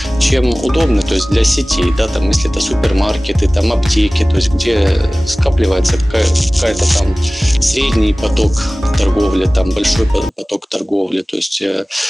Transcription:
Already playing: ambient pad D#4 G#4 C#5 F5
0.04 analog synth bass A#1, tine electric piano G#3 C4 C#4 D#4, open hi-hat
0.30 kick, closed hi-hat
0.44 analog synth bass A#1, tine electric piano G#3 C4 C#4 D#4, closed hi-hat
0.55 open hi-hat
0.69 analog synth bass A#1, tine electric piano G#3 C4 C#4 D#4, synth bell D#6, closed hi-hat
0.81 kick, clap, closed hi-hat
0.94 tine electric piano G#3 C4 C#4 D#4, closed hi-hat
1.06 analog synth bass A#1, open hi-hat
1.20 synth bell D#6, closed hi-hat
1.32 analog synth bass A#1, tine electric piano G#3 C4 C#4 D#4, kick, closed hi-hat
1.45 closed hi-hat
1.57 open hi-hat
1.71 analog synth bass F1, tine electric piano G#3 C4 C#4 D#4, synth bell C#6
1.83 synth bell C#6, kick, clap, closed hi-hat
1.96 closed hi-hat
2.08 analog synth bass A#1, tine electric piano G#3 C4 C#4 D#4, open hi-hat
2.33 synth bell C#6, kick, closed hi-hat
2.47 analog synth bass A#1, tine electric piano G#3 C4 C#4 D#4, closed hi-hat
2.59 open hi-hat
2.72 analog synth bass A#1, tine electric piano G#3 C4 C#4 D#4, closed hi-hat
2.84 kick, clap, closed hi-hat
2.98 tine electric piano G#3 C4 C#4 D#4, closed hi-hat
3.10 analog synth bass A#1, open hi-hat
3.23 closed hi-hat
3.35 analog synth bass D#2, tine electric piano F#3 C#4 F4, kick, closed hi-hat
3.49 closed hi-hat
3.61 open hi-hat
3.74 analog synth bass A#1, tine electric piano F#3 C#4 F4
3.86 kick, clap, closed hi-hat
4.00 closed hi-hat
4.11 analog synth bass D#2, tine electric piano F#3 C#4 F4, open hi-hat
4.37 kick, closed hi-hat
4.50 analog synth bass D#2, tine electric piano F#3 C#4 F4, closed hi-hat
4.62 open hi-hat
4.76 analog synth bass D#2, tine electric piano F#3 C#4 F4, closed hi-hat
4.88 kick, clap, closed hi-hat
5.01 tine electric piano F#3 C#4 F4, closed hi-hat
5.13 analog synth bass D#2, open hi-hat
5.27 closed hi-hat
5.38 analog synth bass D#2, tine electric piano F#3 C#4 F4, kick, closed hi-hat
5.52 closed hi-hat
5.64 open hi-hat
5.78 analog synth bass A#1, tine electric piano F#3 C#4 F4
5.89 kick, clap, closed hi-hat
6.03 closed hi-hat
6.15 analog synth bass D#2, tine electric piano F#3 C#4 F4, open hi-hat
6.28 closed hi-hat
6.40 kick, closed hi-hat
6.54 analog synth bass D#2, tine electric piano F#3 C#4 F4, closed hi-hat
6.66 open hi-hat
6.79 analog synth bass D#2, tine electric piano F#3 C#4 F4, closed hi-hat
6.91 kick, clap, closed hi-hat
7.05 tine electric piano F#3 C#4 F4, closed hi-hat
7.16 analog synth bass D#2, open hi-hat
7.30 closed hi-hat
7.42 analog synth bass A#1, tine electric piano G#3 C4 C#4 D#4, kick, closed hi-hat
7.56 closed hi-hat
7.67 open hi-hat
7.81 analog synth bass F1, tine electric piano G#3 C4 C#4 D#4, synth bell C#6
7.93 kick, clap, closed hi-hat
8.06 closed hi-hat
8.18 analog synth bass A#1, tine electric piano G#3 C4 C#4 D#4, open hi-hat
8.44 kick, closed hi-hat
8.57 analog synth bass A#1, tine electric piano G#3 C4 C#4 D#4, closed hi-hat
8.69 open hi-hat
8.83 analog synth bass A#1, tine electric piano G#3 C4 C#4 D#4, synth bell D#6, closed hi-hat
8.94 kick, clap, closed hi-hat
9.08 tine electric piano G#3 C4 C#4 D#4, synth bell C#6, closed hi-hat
9.20 analog synth bass A#1, open hi-hat
9.34 closed hi-hat
9.45 analog synth bass A#1, tine electric piano G#3 C4 C#4 D#4, kick, closed hi-hat
9.59 closed hi-hat
9.71 open hi-hat
9.84 analog synth bass F1, tine electric piano G#3 C4 C#4 D#4
9.96 kick, clap, closed hi-hat
10.10 synth bell A#5, closed hi-hat
10.22 analog synth bass A#1, tine electric piano G#3 C4 C#4 D#4, open hi-hat

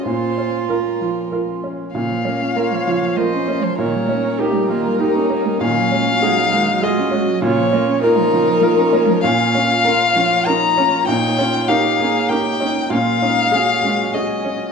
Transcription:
Already playing: string section C#4
0.05 grand piano A#2, string section A#3 F4, cello F4, violin C5
0.38 grand piano C#4
0.68 grand piano F4 A#4, violin A#4
1.01 grand piano F3
1.32 grand piano F4 A#4
1.64 grand piano C#4
1.94 grand piano A#2, cello C#3, string section A#3 C#4 F4, violin F5
2.10 cello F3
2.25 cello A#3, grand piano C#4
2.40 cello C#4
2.55 cello A#3, grand piano F4 A#4, viola C#5
2.72 cello F3
2.87 cello C#3, grand piano F3
3.02 cello F3
3.17 cello A#3, grand piano F4 A#4, viola C5, violin D#5
3.33 cello C#4
3.48 cello A#3, grand piano C#4
3.63 cello F3, violin C5
3.78 grand piano A#2, cello D#3, string section G3 D#4, viola A#4, violin C#5
3.94 cello G3
4.09 cello A#3, grand piano C#4
4.24 cello C#4
4.39 cello A#3, grand piano D#4 G4, viola G4, violin A#4
4.54 cello G3
4.69 cello D#3, grand piano A#3, viola F4
4.85 cello G3
4.99 cello A#3, grand piano D#4 G4, viola D#4
5.14 cello C#4
5.30 cello A#3, grand piano C#4
5.46 cello G3
5.60 grand piano A#2, cello D#3, string section F#3 G#3, viola C#4, violin F5
5.76 cello F#3
5.91 cello G#3, grand piano C#4
6.07 cello C#4
6.22 cello G#3, viola D#4, grand piano F#4 G#4
6.38 cello F#3
6.52 cello D#3, grand piano G#3
6.67 cello F#3
6.82 cello G#3, viola F4, grand piano F#4 G#4, violin D#5
6.98 cello C#4
7.11 cello G#3, grand piano C#4, viola F#4
7.28 cello F#3
7.42 grand piano A#2, cello C#3, string section A#3 F4 C#5, viola F4, violin C#5
7.58 cello F3
7.72 cello A#3, grand piano C#4, viola F4
7.87 cello C#4
8.02 cello A#3, viola D#4, grand piano F4 A#4, violin A#4
8.17 cello F3
8.31 cello C#3, grand piano F3
8.46 cello F3
8.61 cello A#3, grand piano F4 A#4
8.76 cello C#4
8.93 cello A#3, grand piano C#4
9.08 cello F3
9.23 grand piano A#2, cello C#4, viola C#4, violin F5
9.54 cello C#4, grand piano C#4
9.84 cello C#4, grand piano F4 A#4, viola F4
10.15 grand piano F3, cello C#4
10.45 cello C#4, viola D#4, grand piano F4 A#4, violin A#5
10.77 cello C#4, grand piano C#4, viola F4
11.07 grand piano A#2, cello C#4, viola D#4, string section D#4, violin G5
11.38 cello C#4, grand piano C#4, viola F4
11.68 cello C#4, grand piano D#4 A#4, viola G4, violin F5
12.00 grand piano A#3, cello C#4, viola G#4
12.29 cello C#4, grand piano D#4 A#4, viola G4, violin G5
12.60 grand piano C#4, cello C#4, viola D#4
12.90 grand piano A#2, string section F#3 G#3 C#4, cello C#4, viola F4, violin F5
13.21 cello C#4, grand piano C#4, viola D#4
13.51 cello C#4, viola C#4, grand piano F#4 G#4
13.82 grand piano G#3, cello C#4
14.12 cello C#4, grand piano F#4 G#4, violin D#5
14.43 cello C#4, grand piano C#4

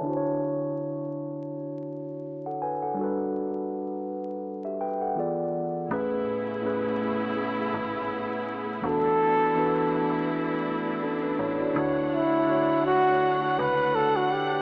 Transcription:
Already playing: tine electric piano C#5 A5
0.01 tine electric piano D3 D4
0.05 tine electric piano E4 F#4
0.10 tine electric piano C5
0.17 tine electric piano C#5
2.46 tine electric piano A4 F#5
2.62 tine electric piano B4 G#5
2.83 tine electric piano A4 F#5
2.94 tine electric piano G3 D4
2.99 tine electric piano F#4 A4
3.04 tine electric piano B4
4.65 tine electric piano G4 E5
4.81 tine electric piano B4 G5
5.01 tine electric piano A4 F#5
5.15 tine electric piano E3 B3 F4 G#4
5.20 tine electric piano D5
5.89 fm bass A1, tine electric piano A2 A3 C#4 G#4, string section C#3 A3 B3 E4 G#4
5.93 tine electric piano B4
6.62 tine electric piano A2 A3 C#4 G#4
6.66 tine electric piano B4
7.74 fm bass G#1
8.81 fm bass E1, tine electric piano E3 B3 D4 F#4, string section E3 A3 D4 E4, flugelhorn A4
8.86 tine electric piano A4
9.55 tine electric piano E3 B3 D4 F#4
9.59 tine electric piano B4
11.03 tine electric piano C#4 A4
11.23 tine electric piano D4 B4
11.39 fm bass A1, tine electric piano E4 C#5
11.60 tine electric piano F#4 D5
11.74 fm bass D2, tine electric piano D3 D4 E4 F#4, string section C#5 F#5
11.78 tine electric piano C#5
12.14 flugelhorn E4
12.46 tine electric piano D3 D4 E4 F#4
12.51 tine electric piano C#5
12.86 flugelhorn F#4
13.43 flugelhorn F#4
13.59 fm bass C#2, flugelhorn B4
13.95 flugelhorn A4
14.16 flugelhorn F#4
14.32 flugelhorn G4

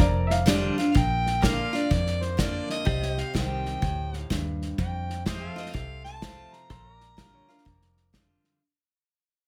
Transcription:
Already playing: harmonica A#4, pedal steel guitar A#4 D5 F5
0.00 fingered electric bass F1, steel-string acoustic guitar F2, upright piano D5
0.27 upright piano E5, snare
0.31 upright piano F5
0.46 steel-string acoustic guitar D3 G3 D4 F4, upright piano D5, snare, hi-hat pedal
0.78 steel-string acoustic guitar D4 F4, snare
0.91 steel-string acoustic guitar A#2, harmonica F5
0.95 fingered electric bass A#1, harmonica G5, kick, snare
1.26 snare
1.42 steel-string acoustic guitar D3 A#3 D4 F4, pedal steel guitar A#4 D5 F5, kick, snare, hi-hat pedal
1.46 harmonica F5
1.73 steel-string acoustic guitar D4 F4, harmonica D5, snare
1.91 steel-string acoustic guitar F2, fingered electric bass F2, kick, snare
2.06 snare
2.22 harmonica C5, snare
2.37 steel-string acoustic guitar D3 A#3 D4 F4, harmonica D5, kick, snare, hi-hat pedal
2.69 harmonica D#5, snare
2.85 fingered electric bass C2, steel-string acoustic guitar C3, pedal steel guitar G4 D5 F5, kick, snare
3.02 snare
3.12 pedal steel guitar C5 D#5
3.17 harmonica F5, snare
3.34 fingered electric bass C2, steel-string acoustic guitar D#3 G3 C4 G4, harmonica G5, kick, snare, hi-hat pedal
3.66 snare
3.82 fingered electric bass D2, steel-string acoustic guitar A2, kick, snare
4.13 snare
4.19 harmonica F5
4.30 fingered electric bass D#2, steel-string acoustic guitar G2, kick, snare, hi-hat pedal
4.62 snare
4.78 fingered electric bass F2, steel-string acoustic guitar F2, harmonica G5, kick, snare
5.10 snare
5.26 steel-string acoustic guitar F3 A3 C4 F4, pedal steel guitar G4 C5 D#5, harmonica F5, kick, snare, hi-hat pedal
5.52 steel-string acoustic guitar F4, pedal steel guitar A4 F5
5.57 steel-string acoustic guitar C4, harmonica D#5, snare
5.66 snare
5.73 fingered electric bass C2, steel-string acoustic guitar C3, harmonica F5, kick, snare
6.04 harmonica A5, snare
6.22 steel-string acoustic guitar F3 A3 C4 F4, kick, snare, hi-hat pedal
6.53 harmonica A#5, snare
6.70 fingered electric bass A#1, steel-string acoustic guitar A#2, pedal steel guitar A4 C5 F5, kick, snare
6.90 pedal steel guitar A#4
6.96 pedal steel guitar D5
7.00 snare
7.17 steel-string acoustic guitar D3 G3 D4 F4, upright piano A#4, kick, snare, hi-hat pedal
7.35 upright piano C#5
7.48 steel-string acoustic guitar D4 F4, upright piano A#4, snare
7.58 snare
7.65 fingered electric bass F1, steel-string acoustic guitar F2, kick, snare
7.81 snare
7.97 snare
8.13 steel-string acoustic guitar D3 G3 D4 F4, kick, snare, hi-hat pedal
8.44 snare

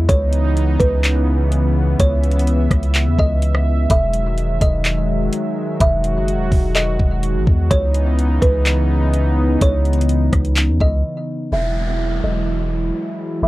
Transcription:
0.09 808-style bass C#2, analog synth pad C#3 E3 B3 D#4, kalimba C#5, kick, closed hi-hat
0.33 closed hi-hat
0.57 closed hi-hat
0.80 808-style bass C#2, kalimba B4, kick, closed hi-hat
1.04 clap, closed hi-hat
1.52 closed hi-hat
1.99 808-style bass C#2, kalimba C#5, analog synth pad E5, kick, closed hi-hat
2.23 closed hi-hat
2.31 closed hi-hat
2.39 closed hi-hat
2.47 closed hi-hat
2.71 808-style bass C#2, kick, cross-stick, closed hi-hat
2.83 closed hi-hat
2.95 clap, closed hi-hat
3.07 808-style bass E2
3.18 808-style bass C#2, kalimba D#5, kick
3.42 closed hi-hat
3.55 cross-stick
3.90 808-style bass E1, analog synth pad D#3 F#3 G#3, kalimba E5, kick, closed hi-hat
4.13 closed hi-hat
4.38 closed hi-hat
4.61 808-style bass E1, kalimba D#5, kick, closed hi-hat
4.85 clap, closed hi-hat
5.33 closed hi-hat
5.80 808-style bass E1, analog synth pad F#4, kalimba E5, kick, closed hi-hat
6.04 closed hi-hat
6.16 808-style bass F#1
6.28 closed hi-hat
6.34 808-style bass E1
6.52 808-style bass E1, kick, open hi-hat
6.75 kalimba D#5, clap, closed hi-hat
6.99 808-style bass E1, kick
7.23 closed hi-hat
7.35 808-style bass G#1
7.47 808-style bass E2, kick
7.71 808-style bass C#2, analog synth pad C#3 E3 B3 D#4, kalimba C#5, kick, closed hi-hat
7.94 closed hi-hat
8.19 closed hi-hat
8.42 808-style bass C#2, kalimba B4, kick, closed hi-hat
8.66 clap, closed hi-hat
9.14 closed hi-hat
9.61 808-style bass C#2, kalimba C#5, kick, closed hi-hat
9.85 closed hi-hat
9.93 closed hi-hat
10.01 closed hi-hat
10.09 closed hi-hat
10.33 808-style bass C#2, kick, cross-stick, closed hi-hat
10.45 closed hi-hat
10.56 clap, closed hi-hat
10.69 808-style bass E2
10.80 808-style bass C#2, kalimba D#5, kick
11.52 808-style bass E1, analog synth pad E3 F#3 G#3 E4, kalimba E5, downlifter
12.23 808-style bass E1, kalimba D#5
13.42 808-style bass E1, kalimba E5

